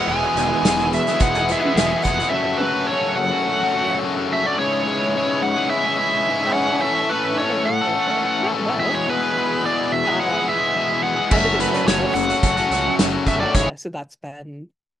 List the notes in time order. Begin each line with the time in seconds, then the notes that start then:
Already playing: G#4 F#5 E6
0.00 E3
0.08 E1 E2 B2 E3 G#3 B3 G#5
0.13 G#4
0.35 E1 E3 G#3 B3 E4, closed hi-hat
0.40 G#3 B3 G#4
0.52 E3 G#3 B3 E4
0.63 E1 E2 B2 E3, muted overdriven electric guitar stroke, snare, closed hi-hat
0.68 G#3 B3 G#4
0.79 E3 G#3 B3 E4, closed hi-hat
0.93 E5, muted overdriven electric guitar stroke, closed hi-hat
1.07 E3 G#3 B3 G#4, muted overdriven electric guitar stroke, snare, closed hi-hat
1.20 E1 F#5, muted overdriven electric guitar stroke, kick, closed hi-hat
1.35 E3 G#3 B3 G#4, closed hi-hat
1.49 E3 G#3 B3 E5, closed hi-hat
1.54 G#4
1.64 E3 G#3 B3 E4
1.76 E1 E2 B2 E3 G#3 B3 G#4, snare, closed hi-hat
1.91 E3 G#3 B3 G#4, muted overdriven electric guitar stroke
2.03 F1 E3 G#3 B3 G#4 F#5, kick, closed hi-hat
2.19 E3 G#3 B3 G#4, closed hi-hat
2.30 F#2 C#3 F#3 A4 E5 E6
2.34 A3 C#4 F#4 F#5
2.58 F#3 B4
2.62 A3 C#4 F#4
2.87 F#2 C#5
2.92 C#3 F#3 A3 C#4 F#4
3.16 F#5, muted overdriven electric guitar stroke
3.31 F#3 A3 C#4 F#4
3.59 A3 C#4 F#4
3.64 F#3
3.74 F#3 A3 C#4 F#4
4.02 F#2 C#3 F#3 A3 C#4 F#4
4.16 F#3 A3 C#4 F#4
4.29 F#3 A3 C#4
4.33 F#4 E5
4.44 F#3 A3 C#4 F#4 D5
4.58 G#2 C#3 G#3 C#4 E4 G#4 B4 C#5 E5 C#6
4.87 G#3 C#4 E4 G#4
5.15 G#2 C#3 G#3 C#4 E4 G#4
5.42 F#5, muted overdriven electric guitar stroke
5.56 C#4 E4 G#4
5.60 G#3
5.70 E5
5.85 G#3 C#4 E4 G#4
5.97 G#3 C#4 E5
6.01 E4 G#4
6.27 G#2 C#3 G#3 C#4 E4 G#4
6.41 G#3 C#4 E4 G#4
6.53 G#3 C#4 F#5
6.58 E4 G#4
6.67 C#4 E4 G#4
6.72 G#3
6.81 A2 E3 A3 C#4 A4 E5
6.86 A4
7.10 E3 A3 C#4 B4
7.14 A4
7.38 A2 E3 A3 C#5
7.43 C#4 A4
7.65 F#5, muted overdriven electric guitar stroke
7.81 A3 C#4 A4
8.08 A3 C#4 A4
8.23 E3 A3 C#4 A4
8.51 A2 E3 A3 C#4 A4
8.66 A3 C#4 A4
8.77 E2 B2 E3 G#3 G#4 E5 F#5 E6
8.82 B3 G#4
8.93 E3 G#3 B3 G#4 C#5
9.07 E2 B2 E3 G#3 B3 G#4 B4
9.35 E3 G#3 B3 G#4
9.63 E2 B2 E3 G#3 B3 G#4 D5
9.92 E5, muted overdriven electric guitar stroke
10.05 E3 G#3 B3 G#4
10.21 F#5
10.33 E3 G#3 B3 G#4
10.45 E3 G#3 B3 G#4
10.49 E5
10.74 E2 B2 E3 G#3 B3 G#4
10.89 G#3 B3 G#4
10.93 E3
11.03 E3 G#3 B3 G#4 F#5
11.16 E3 G#3 B3 G#4
11.29 F#1 F#2 C#3 F#3 A3 C#4 F#4 A4 E5 E6, kick, crash
11.58 C#3 F#3 A3 C#4 F#4 B4, closed hi-hat
11.74 C#3 F#3 A3 C#4, closed hi-hat
11.85 F#1 F#2 C#3 F#3 A3 C#4 F#4 C#5, muted overdriven electric guitar stroke, snare, closed hi-hat
12.02 C#3 F#3 A3 C#4
12.14 F#1 F#5, muted overdriven electric guitar stroke, closed hi-hat
12.29 F#3 A3 C#4 F#4, muted overdriven electric guitar stroke, closed hi-hat
12.43 F#1, muted overdriven electric guitar stroke, kick, closed hi-hat
12.56 F#3 A3 C#4 F#4, closed hi-hat
12.71 C#2 F#3 A3 C#4 F#4, snare, closed hi-hat
12.86 C#3 F#3 A3 C#4
12.99 F#1 F#2 C#3 F#3 A3 C#4 F#4, snare, closed hi-hat
13.13 F#3 A3 C#4 F#4, muted overdriven electric guitar stroke
13.27 G1 F#3 A3 C#4 E5, kick, closed hi-hat
13.31 F#4
13.40 A3 C#4 F#4 D5
13.45 F#3
13.55 G#1 G#2 C#3 G#3 C#4 E4 G#4 B4 C#5 E5 C#6, kick, closed hi-hat